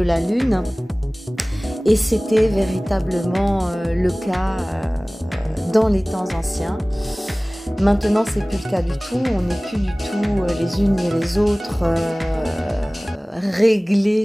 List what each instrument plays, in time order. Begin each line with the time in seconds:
Already playing: fm bass C#2, ambient pad C#4 E4 B4 F#5
0.00 ambient pad G#4
0.16 tonewheel organ B3 D#4 E4 F#4, open hi-hat
0.29 closed hi-hat
0.40 fm bass C#3, kick, clap, closed hi-hat
0.53 tonewheel organ B3 D#4 E4 G#4, closed hi-hat
0.65 fm bass B1, open hi-hat
0.76 fm bass B2, ambient pad D#5, closed hi-hat
0.90 kick, closed hi-hat
1.03 fm bass C#3, closed hi-hat
1.14 open hi-hat
1.27 fm bass B2, closed hi-hat
1.39 kick, clap, closed hi-hat
1.52 fm bass G#2, closed hi-hat
1.63 fm bass C#2, tonewheel organ B3 D#4 E4 F#4, open hi-hat
1.77 closed hi-hat
1.88 fm bass C#2, kick, closed hi-hat
2.12 tonewheel organ B3 D#4 E4 G#4, open hi-hat
2.26 closed hi-hat
2.37 fm bass C#3, kick, clap, closed hi-hat
2.50 tonewheel organ B3 D#4 E4 G#4, closed hi-hat
2.62 fm bass B1, open hi-hat
2.75 fm bass B2, closed hi-hat
2.86 kick, closed hi-hat
2.99 fm bass C#3, closed hi-hat
3.11 open hi-hat
3.24 fm bass B2, tonewheel organ B3 D#4 E4 F#4, closed hi-hat
3.36 kick, clap, closed hi-hat
3.49 fm bass G#2, closed hi-hat
3.60 fm bass C#2, open hi-hat
3.73 tonewheel organ A3 B3 E4 G#4, closed hi-hat
3.85 fm bass F#2, ambient pad F#4, kick, closed hi-hat
4.09 tonewheel organ A3 B3 E4 G#4, ambient pad C#5, open hi-hat
4.22 closed hi-hat
4.34 fm bass F#1, kick, clap, closed hi-hat
4.47 tonewheel organ A3 B3 E4 A4, closed hi-hat
4.59 fm bass E2, open hi-hat
4.72 fm bass E2, closed hi-hat
4.83 kick, closed hi-hat
4.96 fm bass F#1, closed hi-hat
5.08 open hi-hat
5.21 fm bass E2, closed hi-hat
5.32 kick, clap, closed hi-hat
5.45 fm bass D#3, closed hi-hat
5.57 fm bass F#2, tonewheel organ A3 B3 E4 F#4, open hi-hat
5.70 closed hi-hat
5.81 fm bass E2, ambient pad E4, kick, closed hi-hat
5.88 ambient pad B4
6.06 tonewheel organ A3 D4 F#4 G4, open hi-hat
6.19 closed hi-hat
6.24 ambient pad F#5
6.31 fm bass E1, kick, clap, closed hi-hat
6.43 tonewheel organ A3 D4 F#4 G4, closed hi-hat
6.55 fm bass D2, open hi-hat
6.68 fm bass D2, closed hi-hat
6.80 kick, closed hi-hat
6.93 fm bass E1, closed hi-hat
7.04 fm bass E1, open hi-hat
7.17 tonewheel organ A3 D4 F#4 G4, closed hi-hat
7.29 kick, clap, closed hi-hat
7.42 closed hi-hat
7.54 open hi-hat
7.66 fm bass D2, tonewheel organ B3 D#4 E4 F#4, closed hi-hat
7.78 fm bass C#2, ambient pad C#4, synth arpeggio sound B4, string machine F#5, kick, closed hi-hat, shekere
7.96 ambient pad G#4
8.03 tonewheel organ B3 D#4 E4 F#4, ambient pad D#5, synth arpeggio sound G#5, open hi-hat, shekere
8.16 synth arpeggio sound E5, closed hi-hat, shekere
8.27 fm bass C#3, kick, clap, closed hi-hat, shekere
8.40 tonewheel organ B3 D#4 E4 G#4, synth arpeggio sound G#5, closed hi-hat
8.52 fm bass B1, open hi-hat, shekere
8.65 fm bass B2, synth arpeggio sound F#5, closed hi-hat, shekere
8.76 kick, closed hi-hat, shekere
8.90 fm bass C#3, synth arpeggio sound C#5, closed hi-hat
9.01 synth arpeggio sound D#5, open hi-hat, shekere
9.14 fm bass B2, closed hi-hat, shekere
9.26 synth arpeggio sound B4, kick, clap, closed hi-hat, shekere
9.38 fm bass G#2, closed hi-hat, shekere
9.50 fm bass C#2, tonewheel organ B3 D#4 E4 F#4, synth arpeggio sound G#5, open hi-hat, shekere
9.63 synth arpeggio sound E5, closed hi-hat, shekere
9.75 fm bass C#2, kick, closed hi-hat, shekere
9.88 synth arpeggio sound G#5
9.99 tonewheel organ B3 D#4 E4 G#4, open hi-hat, shekere
10.12 synth arpeggio sound F#5, closed hi-hat, shekere
10.23 fm bass C#3, kick, clap, closed hi-hat, shekere
10.37 tonewheel organ B3 D#4 E4 G#4, synth arpeggio sound C#5, closed hi-hat
10.48 fm bass B1, synth arpeggio sound D#5, open hi-hat, shekere
10.61 fm bass B2, closed hi-hat, shekere
10.73 synth arpeggio sound B4, kick, closed hi-hat, shekere
10.86 fm bass C#3, closed hi-hat
10.98 synth arpeggio sound G#5, open hi-hat, shekere
11.11 fm bass B2, tonewheel organ B3 D#4 E4 F#4, synth arpeggio sound E5, closed hi-hat, shekere
11.22 kick, clap, closed hi-hat, shekere
11.35 fm bass G#2, synth arpeggio sound G#5, closed hi-hat, shekere
11.46 fm bass C#2, open hi-hat, shekere
11.60 tonewheel organ A3 B3 E4 G#4, synth arpeggio sound F#5, closed hi-hat, shekere
11.72 fm bass F#2, ambient pad F#4, kick, closed hi-hat, shekere
11.85 synth arpeggio sound C#5
11.93 tonewheel organ A3 B3 E4 G#4, synth arpeggio sound E5, ambient pad G#5, open hi-hat, shekere
12.09 closed hi-hat, shekere
12.15 ambient pad C#5
12.21 fm bass F#1, synth arpeggio sound B4, kick, clap, closed hi-hat, shekere
12.34 tonewheel organ A3 B3 E4 A4, closed hi-hat
12.45 fm bass E2, synth arpeggio sound A5, open hi-hat, shekere
12.58 fm bass E2, synth arpeggio sound F#5, closed hi-hat, shekere
12.69 kick, closed hi-hat, shekere
12.83 fm bass F#1, synth arpeggio sound A5, closed hi-hat
12.94 open hi-hat, shekere
13.07 fm bass E2, synth arpeggio sound G#5, closed hi-hat, shekere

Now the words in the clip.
la lune. Et c'était véritablement le cas dans les temps anciens. Maintenant, c'est plus le cas du tout. On n'est plus du tout les unes et les autres réglées